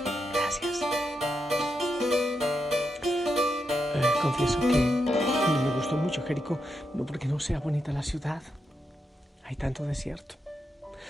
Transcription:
<<
  \new Staff \with { instrumentName = "Harpsichord" } { \time 4/4 \key c \minor \tempo 4 = 45 f''16 <b' d''>16 f'16 <b' d''>16 f''16 <b' d''>16 f'16 <b' d''>16 f''16 <b' d''>16 f'16 <b' d''>16 f''16 <b' d''>16 f'16 <b' d''>16 | <c, g, g c' ees' g'>1 | }
  \new Staff \with { instrumentName = "Harpsichord" } { \time 4/4 \key c \minor \tuplet 3/2 { g,8 r8 d'8 d8 d'8 b8 d8 r8 d'8 d8 d'8 b8 } | r1 | }
>>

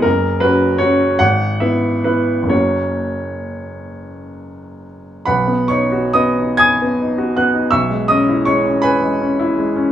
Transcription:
\new Staff \with { instrumentName = "Grand piano" } { \time 6/8 \key b \major \tempo 4. = 49 << { ais'8 b'8 cis''8 fis''8 e''8 b'8 | cis''2~ cis''8 r8 | <b' fis'' b''>8 <cis'' cis'''>8 <dis'' dis'''>8 <gis'' dis''' gis'''>4 <fis'' fis'''>8 | <e'' cis''' e'''>8 <dis'' dis'''>8 <cis'' cis'''>8 <b' gis'' b''>4. | } \\ { fis,,8 <fis cis' fis'>8 <fis cis' fis'>8 gis,,8 <b e'>8 <b e'>8 | <fis,, ais cis' fis'>2. | b,,16 b16 dis'16 fis'16 b16 dis'8 b16 dis'16 fis'16 b16 dis'16 | b,,16 gis16 cis'16 e'16 gis16 cis'8 gis16 cis'16 e'16 gis16 cis'16 | } >> }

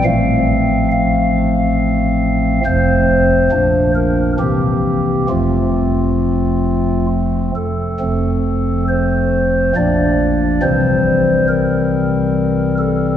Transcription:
<<
  \new Staff \with { instrumentName = "Pipe organ" } { \time 3/4 \key f \major \tempo 4 = 69 f''4 f''2 | c''4. bes'8 g'4 | f'2 r8 a'8~ | a'4 c''4 d''4 |
c''4 bes'4. a'8 | }
  \new Staff \with { instrumentName = "Pipe organ" } { \clef bass \time 3/4 \key f \major <a,, a, f a c'>2. | <f,, f, f a c'>4 <bes,, bes, f bes d'>4 <c, c e bes c'>4 | <f,, f, f a c'>2~ <f,, f, f a c'>8 r8 | <f,, f, f a c'>2 <bes,, bes, f bes d'>4 |
<c, c e g c'>2. | }
>>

